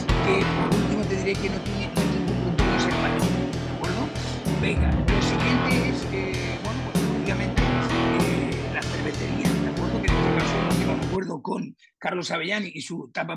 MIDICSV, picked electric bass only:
0, 0, Header, 1, 2, 480
1, 0, Start_track
1, 0, Tempo, 625000
1, 70, Time_signature, 4, 2, 24, 8
1, 8585, End_track
2, 0, Start_track
2, 0, Title_t, "Picked electric bass"
2, 0, Program_c, 0, 34
2, 75, Note_on_c, 0, 28, 88
2, 229, Note_off_c, 0, 28, 0
2, 300, Note_on_c, 0, 28, 88
2, 458, Note_off_c, 0, 28, 0
2, 545, Note_on_c, 0, 35, 85
2, 702, Note_off_c, 0, 35, 0
2, 786, Note_on_c, 0, 28, 86
2, 942, Note_off_c, 0, 28, 0
2, 1031, Note_on_c, 0, 28, 96
2, 1185, Note_off_c, 0, 28, 0
2, 1272, Note_on_c, 0, 28, 92
2, 1426, Note_off_c, 0, 28, 0
2, 1521, Note_on_c, 0, 38, 88
2, 1672, Note_off_c, 0, 38, 0
2, 1750, Note_on_c, 0, 35, 86
2, 1905, Note_off_c, 0, 35, 0
2, 1989, Note_on_c, 0, 28, 93
2, 2144, Note_off_c, 0, 28, 0
2, 2234, Note_on_c, 0, 28, 92
2, 2387, Note_off_c, 0, 28, 0
2, 2471, Note_on_c, 0, 35, 86
2, 2625, Note_off_c, 0, 35, 0
2, 2714, Note_on_c, 0, 28, 88
2, 2867, Note_off_c, 0, 28, 0
2, 2948, Note_on_c, 0, 28, 91
2, 3103, Note_off_c, 0, 28, 0
2, 3190, Note_on_c, 0, 28, 94
2, 3344, Note_off_c, 0, 28, 0
2, 3433, Note_on_c, 0, 38, 90
2, 3586, Note_off_c, 0, 38, 0
2, 3676, Note_on_c, 0, 35, 85
2, 3828, Note_off_c, 0, 35, 0
2, 3907, Note_on_c, 0, 28, 92
2, 4062, Note_off_c, 0, 28, 0
2, 4144, Note_on_c, 0, 28, 93
2, 4300, Note_off_c, 0, 28, 0
2, 4391, Note_on_c, 0, 35, 88
2, 4545, Note_off_c, 0, 35, 0
2, 4632, Note_on_c, 0, 28, 83
2, 4785, Note_off_c, 0, 28, 0
2, 4861, Note_on_c, 0, 28, 95
2, 5018, Note_off_c, 0, 28, 0
2, 5108, Note_on_c, 0, 28, 83
2, 5263, Note_off_c, 0, 28, 0
2, 5355, Note_on_c, 0, 38, 81
2, 5508, Note_off_c, 0, 38, 0
2, 5594, Note_on_c, 0, 35, 90
2, 5747, Note_off_c, 0, 35, 0
2, 5822, Note_on_c, 0, 28, 96
2, 5979, Note_off_c, 0, 28, 0
2, 6060, Note_on_c, 0, 28, 94
2, 6217, Note_off_c, 0, 28, 0
2, 6310, Note_on_c, 0, 35, 86
2, 6465, Note_off_c, 0, 35, 0
2, 6542, Note_on_c, 0, 28, 90
2, 6699, Note_off_c, 0, 28, 0
2, 6789, Note_on_c, 0, 28, 93
2, 6944, Note_off_c, 0, 28, 0
2, 7028, Note_on_c, 0, 28, 89
2, 7184, Note_off_c, 0, 28, 0
2, 7265, Note_on_c, 0, 38, 83
2, 7422, Note_off_c, 0, 38, 0
2, 7508, Note_on_c, 0, 35, 84
2, 7664, Note_off_c, 0, 35, 0
2, 7742, Note_on_c, 0, 28, 93
2, 7900, Note_off_c, 0, 28, 0
2, 7986, Note_on_c, 0, 28, 96
2, 8143, Note_off_c, 0, 28, 0
2, 8226, Note_on_c, 0, 35, 86
2, 8384, Note_off_c, 0, 35, 0
2, 8466, Note_on_c, 0, 28, 88
2, 8585, Note_off_c, 0, 28, 0
2, 8585, End_track
0, 0, End_of_file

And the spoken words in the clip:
que por último te diré que no, tiene, no hay ningún producto que no sea español. ¿De acuerdo? Venga, lo siguiente es, eh, bueno, pues lógicamente eh, la cervecería, ¿de acuerdo? Que en este caso hemos llegado a un acuerdo con Carlos Avellani y su Tapa